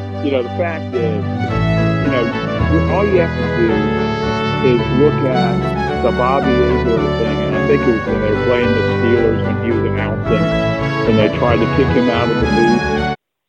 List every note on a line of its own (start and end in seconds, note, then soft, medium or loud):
0.00 0.31 G2 soft
0.00 1.43 G2 soft
0.00 1.45 B3 soft
0.00 1.47 D4 soft
0.00 1.49 G4 soft
0.11 0.38 B3 soft
0.11 0.38 G4 soft
0.11 0.38 D5 soft
0.38 0.87 G2 soft
0.38 0.66 B3 soft
0.38 0.65 G4 soft
0.38 0.65 D5 soft
0.66 0.94 B3 soft
0.66 0.93 G4 soft
0.66 0.92 D5 soft
0.93 1.43 G2 soft
0.93 1.20 E3 soft
0.93 1.22 B3 soft
0.93 1.21 G4 soft
0.93 1.20 D5 soft
0.93 1.06 E5 medium
0.93 1.02 E5 soft
1.21 1.27 D3 soft
1.21 1.49 B3 soft
1.21 1.49 G4 soft
1.21 1.49 D5 soft
1.21 1.28 D5 soft
1.32 2.53 A2 medium
1.32 1.49 F#3 soft
1.32 1.49 F#5 medium
1.37 2.55 A3 soft
1.37 1.49 F#5 medium
1.41 2.57 C#4 soft
1.46 2.55 A2 medium
1.46 2.03 E3 medium
1.46 3.65 E3 medium
1.46 2.55 A3 soft
1.46 2.54 E4 soft
1.46 1.79 A4 medium
1.46 2.03 E5 medium
1.46 2.04 E5 medium
1.50 1.98 A1 medium
1.50 1.59 A3 medium
1.50 2.55 C#4 medium
1.50 1.59 C#4 medium
1.50 1.58 E4 medium
1.50 1.58 C#5 soft
1.77 1.86 A3 soft
1.77 1.86 C#4 soft
1.77 1.86 E4 soft
1.77 2.04 G#4 medium
1.77 1.85 C#5 soft
2.03 2.53 A1 medium
2.03 2.32 C#3 medium
2.03 2.13 A3 soft
2.03 2.13 C#4 medium
2.03 2.13 E4 soft
2.03 2.60 F#4 medium
2.03 2.30 C#5 medium
2.03 2.32 C#5 medium
2.03 2.13 C#5 soft
2.31 2.45 A2 medium
2.31 2.41 A3 soft
2.31 2.41 C#4 soft
2.31 2.41 E4 soft
2.31 2.45 A4 medium
2.31 2.40 C#5 soft
2.42 2.59 D3 medium
2.42 3.62 E3 soft
2.46 3.64 G#3 soft
2.46 2.59 D5 medium
2.51 3.67 B3 soft
2.55 3.07 E2 medium
2.55 3.69 B2 medium
2.55 3.14 C#3 medium
2.55 3.69 E4 soft
2.55 2.86 E4 medium
2.55 3.69 E4 medium
2.55 3.12 C#5 medium
2.55 3.13 C#5 medium
2.60 3.38 E2 medium
2.60 3.69 G#3 medium
2.60 2.68 G#3 medium
2.60 2.68 B3 soft
2.60 2.68 E4 medium
2.60 2.68 G#4 medium
2.87 2.95 G#3 soft
2.87 2.95 B3 soft
2.87 2.95 E4 soft
2.87 4.21 G#4 medium
2.87 2.95 G#4 soft
3.12 3.62 E2 medium
3.12 3.69 B2 medium
3.12 3.23 G#3 soft
3.12 3.24 B3 medium
3.12 3.23 E4 soft
3.12 3.22 G#4 soft
3.12 3.68 B4 medium
3.12 3.67 B4 medium
3.42 3.50 G#3 soft
3.42 3.51 B3 soft
3.42 3.50 E4 soft
3.42 3.50 G#4 soft
3.52 4.72 D3 medium
3.56 4.64 A3 soft
3.61 4.76 D4 soft
3.65 4.17 D2 medium
3.65 5.29 A2 medium
3.65 4.78 D3 medium
3.65 4.78 F#3 medium
3.65 7.91 A3 medium
3.65 4.79 F#4 soft
3.65 7.91 F#4 medium
3.65 3.77 F#4 soft
3.65 5.33 A4 medium
3.65 3.77 A4 medium
3.65 5.30 A4 medium
3.70 3.78 F#3 soft
3.70 3.78 D4 soft
3.96 4.06 F#3 soft
3.96 4.06 D4 soft
3.96 4.04 F#4 soft
3.96 4.04 A4 soft
4.23 4.72 D2 medium
4.23 4.33 F#3 soft
4.23 4.33 D4 soft
4.23 4.77 F#4 medium
4.23 4.31 F#4 soft
4.23 4.31 A4 soft
4.51 4.60 F#3 soft
4.51 4.60 D4 soft
4.51 4.59 F#4 soft
4.51 4.59 A4 soft
4.61 5.81 C#3 medium
4.65 5.73 A3 soft
4.69 5.85 E4 soft
4.74 5.26 C#2 medium
4.74 5.87 C#3 medium
4.74 5.34 E4 medium
4.74 5.82 A4 soft
4.78 5.88 E3 medium
4.78 4.87 A3 soft
4.78 4.86 E4 medium
4.78 4.87 E4 medium
4.78 4.86 A4 medium
5.05 5.15 A3 soft
5.05 5.13 E4 soft
5.05 5.15 E4 soft
5.05 5.13 A4 soft
5.32 5.81 C#2 medium
5.32 5.60 F#3 medium
5.32 5.42 A3 soft
5.32 5.41 E4 soft
5.32 5.42 E4 soft
5.32 5.40 A4 soft
5.32 5.89 A4 medium
5.32 5.45 F#5 medium
5.32 5.60 F#5 medium
5.61 5.66 E3 medium
5.61 5.69 A3 soft
5.61 5.69 E4 soft
5.61 5.70 A4 soft
5.61 5.74 E5 medium
5.61 5.67 E5 soft
5.70 7.99 F#3 medium
5.74 5.88 G#3 medium
5.74 8.01 A3 soft
5.74 5.88 G#5 medium
5.79 8.03 F#4 soft
5.83 8.06 A4 soft
5.88 6.36 D2 medium
5.88 10.21 D3 medium
5.88 6.41 F#3 medium
5.88 7.89 F#3 medium
5.88 5.97 A3 soft
5.88 5.97 D4 medium
5.88 6.43 F#4 medium
5.88 5.96 F#4 medium
5.88 5.96 A4 medium
5.88 6.42 F#5 medium
5.88 6.43 F#5 medium
6.15 6.23 A3 soft
6.15 6.23 D4 soft
6.15 6.24 F#4 soft
6.15 6.24 A4 medium
6.42 6.90 D2 medium
6.42 6.69 D3 medium
6.42 6.51 A3 soft
6.42 6.51 D4 soft
6.42 6.51 F#4 soft
6.42 6.51 A4 soft
6.42 7.00 B4 medium
6.42 6.69 D5 medium
6.42 6.70 D5 medium
6.70 6.83 B2 medium
6.70 6.79 A3 soft
6.70 6.79 D4 medium
6.70 6.78 F#4 soft
6.70 6.78 A4 soft
6.70 6.83 B4 medium
6.70 6.84 B4 medium
6.84 6.97 E3 medium
6.84 6.97 E5 medium
6.97 7.45 D2 medium
6.97 7.51 D3 medium
6.97 7.06 A3 medium
6.97 7.06 D4 soft
6.97 7.06 F#4 soft
6.97 7.06 A4 medium
6.97 7.52 A4 medium
6.97 7.51 D5 medium
6.97 7.52 D5 medium
7.25 7.34 A3 soft
7.25 7.33 D4 soft
7.25 7.34 F#4 soft
7.25 7.34 A4 soft
7.51 8.00 D2 medium
7.51 8.06 C#3 medium
7.51 7.61 A3 soft
7.51 7.61 D4 soft
7.51 7.61 F#4 soft
7.51 7.65 G#4 medium
7.51 7.60 A4 soft
7.51 8.05 C#5 medium
7.51 8.06 C#5 medium
7.79 7.87 A3 medium
7.79 7.88 D4 soft
7.79 8.08 F#4 medium
7.79 7.89 F#4 medium
7.79 7.89 A4 medium
7.89 10.18 G2 soft
7.93 10.20 B3 soft
7.98 10.22 D4 soft
8.02 9.67 B2 medium
8.02 10.20 G3 medium
8.02 8.14 D4 medium
8.02 10.25 G4 soft
8.06 8.54 G1 medium
8.06 8.15 G3 medium
8.06 10.21 B3 medium
8.06 8.34 G4 medium
8.06 8.16 G4 soft
8.06 10.22 G4 medium
8.06 9.67 B4 medium
8.06 9.71 B4 medium
8.06 8.16 B4 medium
8.34 8.43 G3 soft
8.34 8.42 D4 soft
8.34 8.42 G4 soft
8.34 8.61 A4 medium
8.34 8.42 B4 medium
8.61 9.09 G1 medium
8.61 8.69 G3 soft
8.61 8.69 D4 soft
8.61 8.90 G4 medium
8.61 8.70 G4 soft
8.61 8.70 B4 soft
8.87 8.95 G3 soft
8.87 8.96 D4 soft
8.87 9.15 F#4 medium
8.87 8.97 G4 soft
8.87 8.97 B4 medium
9.16 9.64 G1 medium
9.16 9.25 G3 medium
9.16 9.24 D4 soft
9.16 9.42 E4 medium
9.16 9.24 G4 medium
9.16 9.25 B4 medium
9.43 9.51 G3 soft
9.43 9.51 D4 soft
9.43 9.72 D4 medium
9.43 9.51 G4 soft
9.43 9.51 B4 soft
9.71 10.18 G1 medium
9.71 9.80 G3 medium
9.71 9.79 D4 medium
9.71 9.98 E4 medium
9.71 9.79 G4 soft
9.71 9.79 B4 medium
9.97 10.06 G3 medium
9.97 10.06 D4 soft
9.97 10.27 D4 soft
9.97 10.05 G4 soft
9.97 10.05 B4 soft
10.07 11.27 A2 medium
10.12 11.29 A3 soft
10.16 11.32 C#4 soft
10.21 10.75 E3 medium
10.21 11.32 A3 medium
10.21 11.31 C#4 medium
10.21 11.28 E4 soft
10.21 12.38 E4 medium
10.21 11.29 A4 medium
10.21 10.75 E5 medium
10.25 10.31 A1 medium
10.25 10.31 C#3 medium
10.25 12.39 E3 medium
10.25 11.30 C#4 medium
10.25 10.54 C#4 medium
10.25 12.43 E4 medium
10.39 10.44 A1 medium
10.39 10.45 E3 soft
10.52 10.57 A1 soft
10.52 10.58 C#3 soft
10.52 11.06 E4 medium
10.65 10.71 A1 medium
10.65 10.72 C#3 medium
10.79 10.85 A1 soft
10.79 11.06 C#3 medium
10.79 10.86 E3 soft
10.79 11.06 C#5 medium
11.04 11.12 A1 medium
11.04 11.20 A2 medium
11.04 11.13 C#3 medium
11.04 11.19 A4 medium
11.04 11.20 A4 medium
11.16 11.25 A1 soft
11.16 11.33 D3 medium
11.16 12.36 E3 medium
11.20 11.27 E3 soft
11.20 12.38 G#3 soft
11.20 11.34 D5 medium
11.25 12.41 B3 soft
11.29 11.87 C#3 medium
11.29 12.43 E4 soft
11.29 12.42 G#4 medium
11.33 11.39 E2 medium
11.33 11.39 E3 medium
11.33 12.43 G#3 medium
11.33 12.43 B3 medium
11.33 12.41 B3 medium
11.33 11.63 G#4 medium
11.33 11.88 C#5 medium
11.47 11.52 E2 soft
11.47 11.53 E3 soft
11.60 11.66 E2 medium
11.60 11.67 E3 soft
11.60 11.90 F#4 medium
11.74 11.80 E2 medium
11.74 11.80 E3 medium
11.87 11.93 E2 soft
11.87 12.43 B2 medium
11.87 11.95 E3 soft
11.87 12.16 G#4 medium
11.87 12.41 B4 medium
11.87 12.43 B4 medium
12.14 12.20 E2 medium
12.14 12.22 E3 medium
12.14 12.42 A4 medium
12.25 13.15 D3 medium
12.34 13.15 D4 soft
12.38 13.15 F#3 medium
12.38 13.15 A3 medium
12.38 13.15 F#4 soft
12.38 13.15 F#4 medium
12.38 13.15 A4 medium
12.38 12.96 G#5 medium
12.42 12.48 D2 medium
12.42 12.49 D3 medium
12.42 13.15 F#3 medium
12.42 12.97 G#3 medium
12.42 13.15 D4 medium
12.42 12.69 G#4 medium
12.42 12.96 G#5 loud
12.56 12.62 D2 medium
12.56 12.63 A3 soft
12.70 12.75 D2 soft
12.70 12.76 F#3 soft
12.70 13.15 F#4 medium
12.83 12.89 D2 medium
12.83 12.90 D3 medium
12.96 13.03 D2 medium
12.96 13.15 F#3 medium
12.96 13.03 A3 soft
12.96 13.05 F#5 medium
12.96 13.15 F#5 medium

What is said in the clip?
you know the fact is you know, all you have to do is look at the Bobby Hebert thing, and I think it was when they were playing the Steelers when he was announcing when they tried to kick him out of the booth